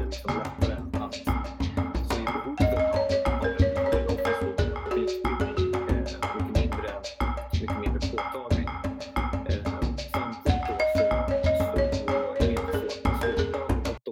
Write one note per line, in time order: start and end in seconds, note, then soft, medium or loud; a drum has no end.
0.12 cowbell soft
0.12 shekere soft
0.28 bombo rim loud
0.28 cowbell soft
0.28 high conga medium
0.28 shekere soft
0.45 djembe slap medium
0.61 bombo low medium
0.61 cowbell medium
0.61 djembe slap soft
0.61 djembe tone loud
0.61 djembe tone medium
0.61 low conga medium
0.61 djembe bass medium
0.61 shekere medium
0.78 high conga medium
0.94 bombo rim soft
0.94 cowbell soft
0.94 djembe slap medium
0.94 djembe tone loud
1.11 cowbell soft
1.11 djembe slap soft
1.11 high conga soft
1.11 shekere soft
1.27 bombo rim medium
1.27 djembe slap soft
1.27 djembe tone loud
1.27 high conga medium
1.27 low conga medium
1.29 djembe tone medium
1.29 djembe bass medium
1.44 cowbell soft
1.44 djembe slap medium
1.44 shekere soft
1.60 bombo rim soft
1.60 bombo low medium
1.60 djembe tone loud
1.60 high conga soft
1.60 shekere medium
1.77 bombo rim medium
1.77 cowbell soft
1.77 djembe tone loud
1.77 high conga medium
1.95 djembe slap medium
1.95 djembe tone medium
1.95 high conga soft
1.95 djembe bass medium
1.95 low conga medium
1.95 shekere soft
2.10 cowbell soft
2.10 djembe slap loud
2.10 high conga soft
2.10 djembe bass soft
2.10 shekere soft
2.27 bombo rim loud
2.27 cowbell medium
2.27 djembe slap soft
2.27 high conga medium
2.44 bombo rim soft
2.44 djembe slap medium
2.44 high conga soft
2.58 2.61 F#5 medium
2.58 bombo low loud
2.58 cowbell medium
2.58 djembe tone medium
2.58 high conga medium
2.58 djembe bass loud
2.58 djembe bass medium
2.58 low conga medium
2.58 shekere medium
2.62 2.69 D#5 loud
2.76 2.95 D#5 loud
2.76 bombo rim medium
2.76 djembe tone medium
2.93 3.03 C#5 loud
2.93 cowbell medium
2.93 djembe slap medium
2.93 djembe tone medium
3.09 3.45 C#5 loud
3.09 cowbell medium
3.09 djembe tone medium
3.09 shekere soft
3.25 bombo rim loud
3.25 djembe slap medium
3.25 djembe tone medium
3.25 high conga medium
3.25 djembe bass medium
3.25 low conga medium
3.42 3.59 A#4 medium
3.42 bombo rim soft
3.42 cowbell medium
3.42 djembe tone medium
3.59 3.76 C#5 loud
3.59 bombo low medium
3.59 high conga soft
3.59 djembe bass loud
3.59 shekere medium
3.76 3.85 C#5 loud
3.76 bombo rim medium
3.76 cowbell medium
3.76 djembe tone medium
3.86 3.92 C#5 medium
3.92 4.20 A#4 loud
3.92 djembe slap medium
3.92 djembe tone medium
3.92 high conga medium
3.92 djembe bass medium
3.92 low conga medium
4.09 bombo rim soft
4.09 cowbell medium
4.09 djembe tone loud
4.09 shekere soft
4.18 4.25 C#5 medium
4.25 4.60 A#4 loud
4.25 bombo rim loud
4.25 cowbell medium
4.25 djembe slap medium
4.41 djembe tone medium
4.58 4.85 G#4 medium
4.58 bombo low loud
4.58 cowbell medium
4.58 high conga medium
4.58 djembe tone medium
4.58 low conga medium
4.58 djembe bass medium
4.58 shekere medium
4.76 bombo rim medium
4.86 4.92 G#4 medium
4.91 5.42 F#4 loud
4.91 cowbell medium
4.91 djembe slap medium
5.08 cowbell medium
5.08 shekere soft
5.24 bombo rim loud
5.24 high conga medium
5.24 djembe bass medium
5.24 low conga medium
5.40 5.57 G#4 medium
5.40 bombo rim soft
5.40 cowbell medium
5.40 djembe tone loud
5.57 6.35 F#4 medium
5.57 bombo low loud
5.57 high conga soft
5.57 shekere medium
5.73 bombo rim medium
5.73 cowbell medium
5.73 djembe slap medium
5.89 djembe slap medium
5.89 djembe tone loud
5.89 djembe tone medium
5.89 high conga medium
5.89 djembe bass medium
5.89 low conga medium
6.06 bombo rim soft
6.06 cowbell medium
6.06 shekere soft
6.22 bombo rim loud
6.22 cowbell medium
6.22 djembe slap medium
6.39 djembe tone loud
6.55 bombo low loud
6.55 cowbell medium
6.55 djembe tone medium
6.55 high conga medium
6.55 djembe bass medium
6.55 low conga medium
6.55 shekere medium
6.72 bombo rim medium
6.72 djembe slap medium
6.88 cowbell medium
6.88 djembe slap medium
7.04 cowbell medium
7.04 shekere medium
7.20 bombo rim loud
7.20 djembe tone medium
7.20 high conga medium
7.20 djembe bass medium
7.20 low conga medium
7.37 bombo rim soft
7.37 cowbell medium
7.53 bombo low loud
7.53 high conga soft
7.53 shekere medium
7.68 bombo rim medium
7.68 cowbell soft
7.68 djembe tone medium
7.86 djembe slap medium
7.86 djembe tone medium
7.86 high conga medium
7.86 djembe bass medium
7.86 low conga medium
8.02 bombo rim soft
8.02 cowbell medium
8.02 djembe slap soft
8.02 djembe tone medium
8.02 shekere medium
8.18 bombo rim loud
8.18 cowbell medium
8.51 bombo rim soft
8.51 bombo low loud
8.51 cowbell medium
8.51 djembe tone medium
8.51 high conga medium
8.51 djembe tone medium
8.51 low conga medium
8.51 djembe bass medium
8.51 shekere medium
8.67 bombo rim medium
8.84 cowbell medium
8.84 djembe slap medium
8.84 djembe tone medium
9.00 bombo rim soft
9.00 cowbell medium
9.00 high conga soft
9.00 shekere soft
9.16 bombo rim loud
9.16 djembe tone medium
9.16 high conga medium
9.16 djembe bass medium
9.16 low conga medium
9.33 bombo rim soft
9.33 cowbell medium
9.33 djembe tone medium
9.49 bombo low loud
9.49 djembe slap soft
9.49 shekere medium
9.65 bombo rim medium
9.65 cowbell soft
9.65 djembe tone medium
9.65 shekere soft
9.82 bombo rim soft
9.82 djembe slap medium
9.82 djembe tone medium
9.82 high conga medium
9.82 djembe bass medium
9.82 low conga medium
9.82 shekere soft
9.98 cowbell medium
9.98 djembe slap soft
9.98 high conga soft
9.98 shekere soft
10.14 bombo rim loud
10.14 cowbell medium
10.14 djembe tone medium
10.31 bombo rim soft
10.31 shekere soft
10.46 10.56 F#5 loud
10.46 bombo low loud
10.46 cowbell medium
10.46 djembe tone medium
10.46 high conga medium
10.46 djembe bass medium
10.46 low conga medium
10.46 shekere medium
10.63 10.81 F#5 medium
10.63 bombo rim medium
10.79 10.94 D#5 loud
10.79 cowbell medium
10.79 djembe slap medium
10.95 11.30 D#5 loud
10.95 cowbell medium
10.95 djembe tone loud
10.95 shekere soft
11.11 bombo rim loud
11.11 high conga medium
11.11 djembe tone medium
11.11 low conga medium
11.11 djembe bass medium
11.28 11.46 C#5 loud
11.28 cowbell medium
11.28 djembe tone medium
11.44 11.75 D#5 loud
11.44 bombo low loud
11.44 djembe tone medium
11.44 high conga soft
11.44 shekere medium
11.60 bombo rim medium
11.60 cowbell medium
11.60 djembe tone loud
11.76 12.10 C#5 loud
11.76 djembe slap medium
11.76 djembe tone medium
11.76 high conga medium
11.76 djembe bass medium
11.76 low conga medium
11.92 bombo rim soft
11.92 cowbell medium
11.92 djembe tone medium
11.92 shekere soft
12.08 12.34 C#5 loud
12.08 bombo rim loud
12.08 cowbell medium
12.08 djembe tone medium
12.36 12.41 C#5 medium
12.40 12.67 A#4 medium
12.40 bombo low loud
12.40 cowbell medium
12.40 djembe tone medium
12.40 djembe tone loud
12.40 high conga medium
12.40 djembe bass medium
12.40 low conga medium
12.40 shekere medium
12.57 bombo rim medium
12.57 djembe slap medium
12.68 12.73 A#4 medium
12.73 13.23 G#4 loud
12.73 cowbell medium
12.73 djembe slap medium
12.73 djembe tone medium
12.90 cowbell medium
12.90 shekere soft
13.05 bombo rim loud
13.05 djembe tone loud
13.05 djembe tone medium
13.05 high conga medium
13.05 djembe bass medium
13.05 low conga medium
13.21 13.31 A#4 medium
13.21 bombo rim soft
13.21 cowbell medium
13.21 djembe slap medium
13.32 13.38 A#4 medium
13.37 13.97 G#4 loud
13.37 bombo low medium
13.37 djembe tone medium
13.37 high conga soft
13.37 shekere medium
13.54 bombo rim medium
13.54 cowbell medium
13.69 djembe slap medium
13.69 djembe tone loud
13.69 djembe tone medium
13.69 high conga medium
13.69 djembe bass medium
13.69 low conga medium
13.85 bombo rim soft
13.85 cowbell medium
13.85 djembe slap medium
13.85 djembe slap soft
13.85 shekere medium